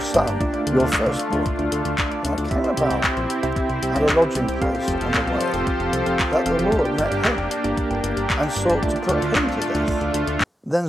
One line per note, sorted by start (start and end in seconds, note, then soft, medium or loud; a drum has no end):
0.00 0.37 A#3 medium
0.00 0.38 A#3 medium
0.00 0.37 D4 medium
0.00 2.47 D4 medium
0.00 0.37 G4 medium
0.00 0.38 G4 medium
0.00 0.37 D5 medium
0.00 0.12 G5 medium
0.00 closed hi-hat soft
0.14 0.24 G1 medium
0.14 0.27 D5 medium
0.14 closed hi-hat medium
0.27 0.37 G1 medium
0.27 0.38 G4 medium
0.27 closed hi-hat medium
0.40 1.29 A3 medium
0.40 2.49 A3 medium
0.40 1.29 D4 medium
0.40 0.51 D4 medium
0.40 1.29 F4 medium
0.40 2.49 F4 medium
0.40 1.29 D5 medium
0.40 kick loud
0.40 closed hi-hat soft
0.54 0.64 D5 medium
0.54 closed hi-hat soft
0.67 0.77 D2 medium
0.67 0.79 A4 medium
0.67 closed hi-hat medium
0.80 0.90 D2 medium
0.80 0.91 D4 medium
0.80 closed hi-hat soft
0.93 1.04 D4 medium
0.93 kick loud
0.93 clap loud
0.93 closed hi-hat medium
1.06 1.16 C2 medium
1.06 1.17 D5 medium
1.06 closed hi-hat soft
1.19 1.32 A4 medium
1.19 closed hi-hat medium
1.33 1.43 D2 medium
1.33 2.48 A3 medium
1.33 1.43 D4 medium
1.33 2.48 D4 medium
1.33 2.48 F4 medium
1.33 2.48 D5 medium
1.33 closed hi-hat soft
1.46 1.56 D4 medium
1.46 kick loud
1.46 closed hi-hat soft
1.59 1.69 D2 medium
1.59 1.69 D5 medium
1.59 closed hi-hat soft
1.72 1.82 D2 medium
1.72 1.85 A4 medium
1.72 closed hi-hat medium
1.85 1.95 D2 medium
1.85 1.96 D4 medium
1.85 closed hi-hat soft
1.98 2.09 D4 medium
1.98 kick loud
1.98 clap loud
1.98 closed hi-hat medium
2.11 2.22 D5 medium
2.11 closed hi-hat soft
2.25 2.35 D2 medium
2.25 2.37 A4 medium
2.25 closed hi-hat medium
2.38 2.48 D2 medium
2.38 2.48 D4 medium
2.38 closed hi-hat medium
2.51 4.59 C4 medium
2.51 2.62 C4 medium
2.51 3.40 C4 medium
2.51 4.59 E4 medium
2.51 3.40 E4 medium
2.51 8.79 G4 medium
2.51 3.40 G4 medium
2.51 3.40 E5 medium
2.51 kick loud
2.51 closed hi-hat soft
2.64 2.75 C5 medium
2.64 closed hi-hat soft
2.77 2.87 C2 medium
2.77 2.90 G4 medium
2.77 closed hi-hat medium
2.90 3.01 C2 medium
2.90 3.01 C4 medium
2.90 closed hi-hat soft
3.04 3.14 C4 medium
3.04 kick loud
3.04 clap loud
3.04 closed hi-hat soft
3.17 3.27 A#1 medium
3.17 3.27 C5 medium
3.17 closed hi-hat soft
3.30 3.43 G4 medium
3.30 closed hi-hat medium
3.43 3.53 C2 medium
3.43 4.58 C4 medium
3.43 3.54 C4 medium
3.43 4.58 E4 medium
3.43 4.58 G4 medium
3.43 4.58 E5 medium
3.43 closed hi-hat soft
3.56 3.67 C4 medium
3.56 kick loud
3.56 closed hi-hat soft
3.69 3.80 C2 medium
3.69 3.80 C5 medium
3.69 closed hi-hat soft
3.83 3.93 C2 loud
3.83 3.95 G4 medium
3.83 closed hi-hat medium
3.96 4.06 C2 medium
3.96 4.06 C4 medium
3.96 closed hi-hat soft
4.09 4.20 C4 medium
4.09 kick loud
4.09 clap loud
4.09 closed hi-hat soft
4.22 4.33 C5 medium
4.22 closed hi-hat soft
4.35 4.45 C2 medium
4.35 4.48 G4 medium
4.35 closed hi-hat medium
4.48 4.58 C2 medium
4.48 4.59 C4 medium
4.48 closed hi-hat soft
4.62 6.70 F3 medium
4.62 5.51 C4 medium
4.62 4.72 F4 medium
4.62 6.70 F4 medium
4.62 5.51 G4 medium
4.62 5.51 A4 medium
4.62 6.70 A4 medium
4.62 6.70 C5 medium
4.62 5.51 F5 medium
4.62 kick loud
4.62 closed hi-hat soft
4.75 4.85 F5 medium
4.75 closed hi-hat soft
4.88 4.98 F1 medium
4.88 5.00 C5 medium
4.88 kick medium
4.88 closed hi-hat medium
5.01 5.11 F1 medium
5.01 5.12 F4 medium
5.01 closed hi-hat soft
5.14 5.25 F4 medium
5.14 kick loud
5.14 clap loud
5.14 closed hi-hat soft
5.27 5.37 C2 medium
5.27 5.38 F5 medium
5.27 closed hi-hat soft
5.40 5.53 C5 medium
5.40 closed hi-hat medium
5.54 5.64 F1 medium
5.54 6.04 C4 medium
5.54 5.64 F4 medium
5.54 6.04 G4 medium
5.54 6.04 A4 medium
5.54 6.04 F5 medium
5.54 closed hi-hat soft
5.67 5.77 F4 medium
5.67 kick loud
5.67 closed hi-hat soft
5.80 5.90 F1 medium
5.80 5.91 F5 medium
5.80 closed hi-hat soft
5.93 6.03 C2 medium
5.93 6.06 C5 medium
5.93 closed hi-hat medium
6.06 6.16 F1 medium
6.06 6.43 C4 medium
6.06 6.17 F4 medium
6.06 6.43 G4 medium
6.06 6.43 A4 medium
6.06 6.43 F5 medium
6.06 closed hi-hat soft
6.19 6.30 F4 medium
6.19 kick loud
6.19 clap loud
6.19 closed hi-hat soft
6.33 6.43 F5 medium
6.33 closed hi-hat soft
6.46 6.56 F1 medium
6.46 6.69 C4 medium
6.46 6.69 G4 medium
6.46 6.69 A4 medium
6.46 6.58 C5 medium
6.46 6.69 F5 medium
6.46 closed hi-hat medium
6.59 6.69 F1 medium
6.59 6.70 F4 medium
6.59 closed hi-hat medium
6.72 7.61 A#3 medium
6.72 8.81 A#3 medium
6.72 10.44 D4 medium
6.72 7.61 D4 medium
6.72 7.61 G4 medium
6.72 6.83 G4 medium
6.72 7.61 D5 medium
6.72 kick loud
6.72 closed hi-hat soft
6.85 6.96 G5 medium
6.85 closed hi-hat soft
6.98 7.08 G1 medium
6.98 7.11 D5 medium
6.98 closed hi-hat medium
7.12 7.22 G1 medium
7.12 7.22 G4 medium
7.12 closed hi-hat soft
7.25 7.35 G4 medium
7.25 kick loud
7.25 clap loud
7.25 closed hi-hat soft
7.38 7.48 F1 medium
7.38 7.48 G5 medium
7.38 closed hi-hat soft
7.51 7.64 D5 medium
7.51 closed hi-hat medium
7.64 7.74 G1 medium
7.64 8.80 A#3 medium
7.64 8.80 D4 medium
7.64 7.75 G4 medium
7.64 8.80 G4 medium
7.64 8.80 D5 medium
7.64 closed hi-hat soft
7.77 7.88 G4 medium
7.77 kick loud
7.77 closed hi-hat soft
7.91 8.01 G1 medium
7.91 8.01 G5 medium
7.91 closed hi-hat soft
8.04 8.14 G1 loud
8.04 8.16 D5 medium
8.04 closed hi-hat medium
8.17 8.27 G1 medium
8.17 8.27 G4 medium
8.17 closed hi-hat soft
8.30 8.41 G4 medium
8.30 kick loud
8.30 clap loud
8.30 closed hi-hat soft
8.43 8.54 G5 medium
8.43 closed hi-hat soft
8.56 8.66 G1 medium
8.56 8.69 D5 medium
8.56 closed hi-hat medium
8.69 8.79 G1 medium
8.69 8.80 G4 medium
8.69 closed hi-hat medium
8.83 9.72 A3 medium
8.83 10.44 A3 medium
8.83 9.72 D4 medium
8.83 8.93 D4 medium
8.83 9.72 F4 medium
8.83 10.44 F4 medium
8.83 9.72 D5 medium
8.83 kick loud
8.83 closed hi-hat soft
8.96 9.06 D5 medium
8.96 closed hi-hat soft
9.09 9.19 D2 medium
9.09 9.22 A4 medium
9.09 closed hi-hat medium
9.22 9.32 D2 medium
9.22 9.33 D4 medium
9.22 closed hi-hat soft
9.35 9.46 D4 medium
9.35 kick loud
9.35 clap loud
9.35 closed hi-hat medium
9.48 9.58 C2 medium
9.48 9.59 D5 medium
9.48 closed hi-hat soft
9.62 9.74 A4 medium
9.62 closed hi-hat medium
9.75 9.85 D2 medium
9.75 10.44 A3 medium
9.75 10.44 D4 medium
9.75 9.85 D4 medium
9.75 10.44 F4 medium
9.75 10.44 D5 medium
9.75 closed hi-hat medium
9.88 9.98 D4 medium
9.88 kick loud
9.88 closed hi-hat soft
10.01 10.11 D2 medium
10.01 10.12 D5 medium
10.01 closed hi-hat soft
10.14 10.24 D2 medium
10.14 10.27 A4 medium
10.14 closed hi-hat medium
10.27 10.37 D2 medium
10.27 10.38 D4 medium
10.27 closed hi-hat medium
10.40 10.44 D4 medium
10.40 kick loud
10.40 clap loud
10.40 closed hi-hat soft